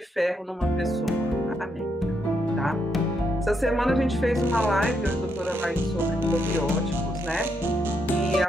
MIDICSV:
0, 0, Header, 1, 7, 480
1, 0, Start_track
1, 0, Key_signature, -1, "minor"
1, 0, Tempo, 467290
1, 631, Time_signature, 4, 2, 24, 8
1, 8676, End_track
2, 0, Start_track
2, 0, Title_t, "Cuban tres"
2, 0, Program_c, 0, 25
2, 8565, Note_on_c, 0, 74, 85
2, 8676, Note_off_c, 0, 74, 0
2, 8676, End_track
3, 0, Start_track
3, 0, Title_t, "Grand piano"
3, 0, Program_c, 1, 0
3, 631, Note_on_c, 1, 53, 64
3, 633, Note_on_c, 1, 65, 61
3, 635, Note_on_c, 1, 77, 64
3, 828, Note_off_c, 1, 53, 0
3, 829, Note_off_c, 1, 65, 0
3, 830, Note_off_c, 1, 77, 0
3, 866, Note_on_c, 1, 57, 59
3, 870, Note_on_c, 1, 69, 60
3, 872, Note_on_c, 1, 72, 57
3, 1262, Note_off_c, 1, 57, 0
3, 1264, Note_off_c, 1, 69, 0
3, 1265, Note_off_c, 1, 72, 0
3, 1349, Note_on_c, 1, 55, 61
3, 1353, Note_on_c, 1, 67, 62
3, 1354, Note_on_c, 1, 70, 61
3, 1744, Note_off_c, 1, 55, 0
3, 1746, Note_off_c, 1, 67, 0
3, 1747, Note_off_c, 1, 70, 0
3, 1835, Note_on_c, 1, 55, 63
3, 1838, Note_on_c, 1, 67, 63
3, 1842, Note_on_c, 1, 70, 62
3, 2227, Note_off_c, 1, 55, 0
3, 2229, Note_off_c, 1, 67, 0
3, 2231, Note_off_c, 1, 70, 0
3, 2307, Note_on_c, 1, 52, 73
3, 2309, Note_on_c, 1, 64, 73
3, 2313, Note_on_c, 1, 76, 74
3, 2703, Note_off_c, 1, 52, 0
3, 2703, Note_off_c, 1, 64, 0
3, 2706, Note_off_c, 1, 76, 0
3, 2794, Note_on_c, 1, 55, 61
3, 2794, Note_on_c, 1, 67, 60
3, 2797, Note_on_c, 1, 69, 61
3, 3187, Note_off_c, 1, 55, 0
3, 3187, Note_off_c, 1, 67, 0
3, 3188, Note_off_c, 1, 69, 0
3, 3277, Note_on_c, 1, 77, 74
3, 3669, Note_off_c, 1, 77, 0
3, 3753, Note_on_c, 1, 58, 63
3, 3756, Note_on_c, 1, 70, 61
3, 3759, Note_on_c, 1, 74, 62
3, 3949, Note_off_c, 1, 58, 0
3, 3951, Note_off_c, 1, 70, 0
3, 3953, Note_off_c, 1, 74, 0
3, 3992, Note_on_c, 1, 53, 70
3, 3996, Note_on_c, 1, 65, 68
3, 3999, Note_on_c, 1, 77, 68
3, 4386, Note_off_c, 1, 53, 0
3, 4388, Note_off_c, 1, 65, 0
3, 4390, Note_off_c, 1, 77, 0
3, 4480, Note_on_c, 1, 53, 64
3, 4483, Note_on_c, 1, 65, 65
3, 4483, Note_on_c, 1, 77, 69
3, 4674, Note_off_c, 1, 53, 0
3, 4676, Note_off_c, 1, 65, 0
3, 4676, Note_off_c, 1, 77, 0
3, 4718, Note_on_c, 1, 57, 65
3, 4722, Note_on_c, 1, 69, 64
3, 4724, Note_on_c, 1, 72, 62
3, 5109, Note_off_c, 1, 57, 0
3, 5112, Note_off_c, 1, 69, 0
3, 5113, Note_off_c, 1, 72, 0
3, 5197, Note_on_c, 1, 55, 65
3, 5200, Note_on_c, 1, 67, 65
3, 5207, Note_on_c, 1, 70, 61
3, 5589, Note_off_c, 1, 55, 0
3, 5591, Note_off_c, 1, 67, 0
3, 5595, Note_off_c, 1, 70, 0
3, 5675, Note_on_c, 1, 55, 62
3, 5678, Note_on_c, 1, 67, 65
3, 5681, Note_on_c, 1, 70, 62
3, 6068, Note_off_c, 1, 55, 0
3, 6070, Note_off_c, 1, 67, 0
3, 6071, Note_off_c, 1, 70, 0
3, 6151, Note_on_c, 1, 52, 77
3, 6156, Note_on_c, 1, 64, 75
3, 6161, Note_on_c, 1, 76, 79
3, 6546, Note_off_c, 1, 52, 0
3, 6548, Note_off_c, 1, 64, 0
3, 6551, Note_off_c, 1, 76, 0
3, 6633, Note_on_c, 1, 55, 61
3, 6637, Note_on_c, 1, 67, 58
3, 6640, Note_on_c, 1, 69, 59
3, 7027, Note_off_c, 1, 55, 0
3, 7029, Note_off_c, 1, 67, 0
3, 7031, Note_off_c, 1, 69, 0
3, 7117, Note_on_c, 1, 77, 71
3, 7509, Note_off_c, 1, 77, 0
3, 7592, Note_on_c, 1, 58, 64
3, 7595, Note_on_c, 1, 70, 60
3, 7597, Note_on_c, 1, 74, 63
3, 7789, Note_off_c, 1, 58, 0
3, 7791, Note_off_c, 1, 70, 0
3, 7792, Note_off_c, 1, 74, 0
3, 7829, Note_on_c, 1, 53, 70
3, 7834, Note_on_c, 1, 65, 70
3, 7837, Note_on_c, 1, 77, 68
3, 8224, Note_off_c, 1, 53, 0
3, 8227, Note_off_c, 1, 65, 0
3, 8228, Note_off_c, 1, 77, 0
3, 8311, Note_on_c, 1, 53, 69
3, 8312, Note_on_c, 1, 65, 68
3, 8316, Note_on_c, 1, 77, 69
3, 8676, Note_off_c, 1, 53, 0
3, 8676, Note_off_c, 1, 65, 0
3, 8676, Note_off_c, 1, 77, 0
3, 8676, End_track
4, 0, Start_track
4, 0, Title_t, "Steel-string acoustic guitar"
4, 0, Program_c, 2, 25
4, 622, Note_on_c, 2, 50, 66
4, 628, Note_on_c, 2, 57, 66
4, 634, Note_on_c, 2, 60, 68
4, 638, Note_on_c, 2, 65, 67
4, 1093, Note_off_c, 2, 50, 0
4, 1100, Note_off_c, 2, 57, 0
4, 1103, Note_off_c, 2, 60, 0
4, 1105, Note_off_c, 2, 65, 0
4, 1106, Note_on_c, 2, 50, 65
4, 1114, Note_on_c, 2, 57, 63
4, 1118, Note_on_c, 2, 60, 62
4, 1120, Note_on_c, 2, 65, 73
4, 1569, Note_off_c, 2, 50, 0
4, 1583, Note_off_c, 2, 57, 0
4, 1585, Note_off_c, 2, 60, 0
4, 1586, Note_off_c, 2, 65, 0
4, 2060, Note_on_c, 2, 50, 43
4, 2069, Note_on_c, 2, 55, 42
4, 2071, Note_on_c, 2, 62, 42
4, 2077, Note_on_c, 2, 64, 41
4, 2283, Note_off_c, 2, 64, 0
4, 2293, Note_off_c, 2, 62, 0
4, 2295, Note_on_c, 2, 64, 53
4, 2296, Note_off_c, 2, 50, 0
4, 2301, Note_off_c, 2, 55, 0
4, 2305, Note_on_c, 2, 62, 60
4, 2315, Note_on_c, 2, 55, 49
4, 2531, Note_off_c, 2, 55, 0
4, 2534, Note_off_c, 2, 64, 0
4, 2539, Note_off_c, 2, 62, 0
4, 2540, Note_on_c, 2, 52, 60
4, 2543, Note_on_c, 2, 55, 67
4, 2551, Note_on_c, 2, 61, 66
4, 2552, Note_on_c, 2, 64, 70
4, 3010, Note_off_c, 2, 52, 0
4, 3018, Note_off_c, 2, 55, 0
4, 3022, Note_off_c, 2, 61, 0
4, 3022, Note_off_c, 2, 64, 0
4, 3022, Note_on_c, 2, 52, 66
4, 3028, Note_on_c, 2, 55, 70
4, 3035, Note_on_c, 2, 61, 70
4, 3040, Note_on_c, 2, 64, 75
4, 3498, Note_off_c, 2, 52, 0
4, 3501, Note_off_c, 2, 55, 0
4, 3504, Note_off_c, 2, 61, 0
4, 3506, Note_off_c, 2, 64, 0
4, 3982, Note_on_c, 2, 53, 42
4, 3988, Note_on_c, 2, 58, 48
4, 3996, Note_on_c, 2, 62, 44
4, 3999, Note_on_c, 2, 67, 46
4, 4205, Note_off_c, 2, 67, 0
4, 4210, Note_off_c, 2, 62, 0
4, 4217, Note_on_c, 2, 67, 60
4, 4218, Note_off_c, 2, 53, 0
4, 4218, Note_off_c, 2, 58, 0
4, 4223, Note_on_c, 2, 62, 53
4, 4230, Note_on_c, 2, 58, 55
4, 4234, Note_on_c, 2, 53, 53
4, 4455, Note_off_c, 2, 67, 0
4, 4458, Note_off_c, 2, 53, 0
4, 4458, Note_off_c, 2, 62, 0
4, 4462, Note_off_c, 2, 58, 0
4, 4462, Note_on_c, 2, 50, 61
4, 4469, Note_on_c, 2, 57, 63
4, 4473, Note_on_c, 2, 60, 64
4, 4477, Note_on_c, 2, 65, 67
4, 4928, Note_off_c, 2, 50, 0
4, 4933, Note_off_c, 2, 57, 0
4, 4940, Note_on_c, 2, 50, 62
4, 4941, Note_off_c, 2, 60, 0
4, 4945, Note_off_c, 2, 65, 0
4, 4946, Note_on_c, 2, 57, 61
4, 4953, Note_on_c, 2, 60, 67
4, 4958, Note_on_c, 2, 65, 69
4, 5417, Note_off_c, 2, 50, 0
4, 5420, Note_off_c, 2, 57, 0
4, 5423, Note_off_c, 2, 60, 0
4, 5426, Note_off_c, 2, 65, 0
4, 5904, Note_on_c, 2, 50, 40
4, 5912, Note_on_c, 2, 55, 41
4, 5916, Note_on_c, 2, 62, 50
4, 5921, Note_on_c, 2, 64, 48
4, 6132, Note_off_c, 2, 64, 0
4, 6139, Note_off_c, 2, 50, 0
4, 6139, Note_off_c, 2, 62, 0
4, 6143, Note_off_c, 2, 55, 0
4, 6145, Note_on_c, 2, 64, 58
4, 6151, Note_on_c, 2, 62, 60
4, 6161, Note_on_c, 2, 55, 52
4, 6374, Note_off_c, 2, 55, 0
4, 6379, Note_off_c, 2, 64, 0
4, 6382, Note_off_c, 2, 62, 0
4, 6383, Note_on_c, 2, 52, 62
4, 6386, Note_on_c, 2, 55, 67
4, 6394, Note_on_c, 2, 61, 67
4, 6399, Note_on_c, 2, 64, 72
4, 6846, Note_off_c, 2, 52, 0
4, 6851, Note_off_c, 2, 55, 0
4, 6856, Note_off_c, 2, 61, 0
4, 6858, Note_on_c, 2, 52, 64
4, 6863, Note_off_c, 2, 64, 0
4, 6864, Note_on_c, 2, 55, 70
4, 6868, Note_on_c, 2, 61, 67
4, 6875, Note_on_c, 2, 64, 66
4, 7336, Note_off_c, 2, 52, 0
4, 7339, Note_off_c, 2, 55, 0
4, 7341, Note_off_c, 2, 61, 0
4, 7344, Note_off_c, 2, 64, 0
4, 7819, Note_on_c, 2, 53, 41
4, 7829, Note_on_c, 2, 58, 44
4, 7833, Note_on_c, 2, 62, 47
4, 7839, Note_on_c, 2, 67, 49
4, 8047, Note_off_c, 2, 67, 0
4, 8055, Note_off_c, 2, 62, 0
4, 8056, Note_off_c, 2, 53, 0
4, 8060, Note_on_c, 2, 67, 60
4, 8061, Note_off_c, 2, 58, 0
4, 8067, Note_on_c, 2, 62, 59
4, 8072, Note_on_c, 2, 58, 50
4, 8076, Note_on_c, 2, 53, 50
4, 8292, Note_off_c, 2, 53, 0
4, 8296, Note_off_c, 2, 67, 0
4, 8296, Note_on_c, 2, 50, 66
4, 8300, Note_off_c, 2, 58, 0
4, 8300, Note_off_c, 2, 62, 0
4, 8304, Note_on_c, 2, 57, 66
4, 8312, Note_on_c, 2, 62, 66
4, 8312, Note_on_c, 2, 65, 75
4, 8530, Note_off_c, 2, 65, 0
4, 8534, Note_off_c, 2, 50, 0
4, 8538, Note_off_c, 2, 57, 0
4, 8538, Note_off_c, 2, 62, 0
4, 8542, Note_on_c, 2, 65, 43
4, 8550, Note_on_c, 2, 62, 38
4, 8561, Note_on_c, 2, 57, 37
4, 8676, Note_off_c, 2, 57, 0
4, 8676, Note_off_c, 2, 62, 0
4, 8676, Note_off_c, 2, 65, 0
4, 8676, End_track
5, 0, Start_track
5, 0, Title_t, "Upright bass"
5, 0, Program_c, 3, 32
5, 628, Note_on_c, 3, 38, 82
5, 1308, Note_off_c, 3, 38, 0
5, 1348, Note_on_c, 3, 40, 83
5, 2029, Note_off_c, 3, 40, 0
5, 2070, Note_on_c, 3, 33, 80
5, 3206, Note_off_c, 3, 33, 0
5, 3269, Note_on_c, 3, 31, 80
5, 3950, Note_off_c, 3, 31, 0
5, 3990, Note_on_c, 3, 38, 78
5, 5126, Note_off_c, 3, 38, 0
5, 5195, Note_on_c, 3, 40, 79
5, 5873, Note_off_c, 3, 40, 0
5, 5915, Note_on_c, 3, 33, 80
5, 7049, Note_off_c, 3, 33, 0
5, 7108, Note_on_c, 3, 31, 81
5, 7789, Note_off_c, 3, 31, 0
5, 7823, Note_on_c, 3, 38, 75
5, 8676, Note_off_c, 3, 38, 0
5, 8676, End_track
6, 0, Start_track
6, 0, Title_t, "Muted steel-string acoustic guitar strokes"
6, 1581, Note_on_c, 9, 29, 51
6, 1684, Note_off_c, 9, 29, 0
6, 3504, Note_on_c, 9, 29, 49
6, 3607, Note_off_c, 9, 29, 0
6, 5430, Note_on_c, 9, 29, 51
6, 5533, Note_off_c, 9, 29, 0
6, 7343, Note_on_c, 9, 29, 49
6, 7446, Note_off_c, 9, 29, 0
6, 8676, End_track
7, 0, Start_track
7, 0, Title_t, "Drums"
7, 628, Note_on_c, 9, 63, 30
7, 731, Note_off_c, 9, 63, 0
7, 872, Note_on_c, 9, 63, 29
7, 975, Note_off_c, 9, 63, 0
7, 1108, Note_on_c, 9, 63, 79
7, 1210, Note_off_c, 9, 63, 0
7, 1351, Note_on_c, 9, 63, 29
7, 1453, Note_off_c, 9, 63, 0
7, 1599, Note_on_c, 9, 63, 29
7, 1701, Note_off_c, 9, 63, 0
7, 1838, Note_on_c, 9, 63, 28
7, 1941, Note_off_c, 9, 63, 0
7, 2075, Note_on_c, 9, 63, 69
7, 2178, Note_off_c, 9, 63, 0
7, 2548, Note_on_c, 9, 63, 31
7, 2650, Note_off_c, 9, 63, 0
7, 2792, Note_on_c, 9, 63, 30
7, 2895, Note_off_c, 9, 63, 0
7, 3027, Note_on_c, 9, 63, 83
7, 3129, Note_off_c, 9, 63, 0
7, 3271, Note_on_c, 9, 63, 29
7, 3374, Note_off_c, 9, 63, 0
7, 3509, Note_on_c, 9, 63, 30
7, 3611, Note_off_c, 9, 63, 0
7, 3758, Note_on_c, 9, 63, 27
7, 3861, Note_off_c, 9, 63, 0
7, 3997, Note_on_c, 9, 63, 28
7, 4100, Note_off_c, 9, 63, 0
7, 4472, Note_on_c, 9, 74, 62
7, 4477, Note_on_c, 9, 63, 30
7, 4574, Note_off_c, 9, 74, 0
7, 4580, Note_off_c, 9, 63, 0
7, 4718, Note_on_c, 9, 63, 30
7, 4821, Note_off_c, 9, 63, 0
7, 4953, Note_on_c, 9, 73, 60
7, 4961, Note_on_c, 9, 63, 78
7, 5056, Note_off_c, 9, 73, 0
7, 5063, Note_off_c, 9, 63, 0
7, 5192, Note_on_c, 9, 73, 62
7, 5196, Note_on_c, 9, 63, 30
7, 5294, Note_off_c, 9, 73, 0
7, 5298, Note_off_c, 9, 63, 0
7, 5435, Note_on_c, 9, 74, 60
7, 5443, Note_on_c, 9, 63, 30
7, 5537, Note_off_c, 9, 74, 0
7, 5546, Note_off_c, 9, 63, 0
7, 5680, Note_on_c, 9, 63, 27
7, 5783, Note_off_c, 9, 63, 0
7, 5916, Note_on_c, 9, 63, 72
7, 5918, Note_on_c, 9, 73, 62
7, 6018, Note_off_c, 9, 63, 0
7, 6020, Note_off_c, 9, 73, 0
7, 6154, Note_on_c, 9, 73, 60
7, 6256, Note_off_c, 9, 73, 0
7, 6394, Note_on_c, 9, 74, 62
7, 6398, Note_on_c, 9, 63, 32
7, 6496, Note_off_c, 9, 74, 0
7, 6501, Note_off_c, 9, 63, 0
7, 6636, Note_on_c, 9, 63, 29
7, 6739, Note_off_c, 9, 63, 0
7, 6867, Note_on_c, 9, 73, 62
7, 6872, Note_on_c, 9, 63, 78
7, 6970, Note_off_c, 9, 73, 0
7, 6975, Note_off_c, 9, 63, 0
7, 7108, Note_on_c, 9, 73, 63
7, 7118, Note_on_c, 9, 63, 29
7, 7211, Note_off_c, 9, 73, 0
7, 7221, Note_off_c, 9, 63, 0
7, 7346, Note_on_c, 9, 74, 63
7, 7356, Note_on_c, 9, 63, 31
7, 7448, Note_off_c, 9, 74, 0
7, 7459, Note_off_c, 9, 63, 0
7, 7597, Note_on_c, 9, 63, 29
7, 7700, Note_off_c, 9, 63, 0
7, 7827, Note_on_c, 9, 73, 62
7, 7832, Note_on_c, 9, 63, 28
7, 7930, Note_off_c, 9, 73, 0
7, 7935, Note_off_c, 9, 63, 0
7, 8063, Note_on_c, 9, 73, 59
7, 8166, Note_off_c, 9, 73, 0
7, 8303, Note_on_c, 9, 74, 64
7, 8307, Note_on_c, 9, 60, 61
7, 8310, Note_on_c, 9, 70, 79
7, 8312, Note_on_c, 9, 63, 32
7, 8406, Note_off_c, 9, 74, 0
7, 8410, Note_off_c, 9, 60, 0
7, 8413, Note_off_c, 9, 70, 0
7, 8415, Note_off_c, 9, 63, 0
7, 8546, Note_on_c, 9, 70, 26
7, 8552, Note_on_c, 9, 60, 29
7, 8552, Note_on_c, 9, 63, 31
7, 8649, Note_off_c, 9, 70, 0
7, 8654, Note_off_c, 9, 60, 0
7, 8654, Note_off_c, 9, 63, 0
7, 8676, End_track
0, 0, End_of_file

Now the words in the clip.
ferro numa pessoa anêmica, tá? Essa semana a gente fez uma live, eu e a doutora Laine, sobre probióticos, né? E a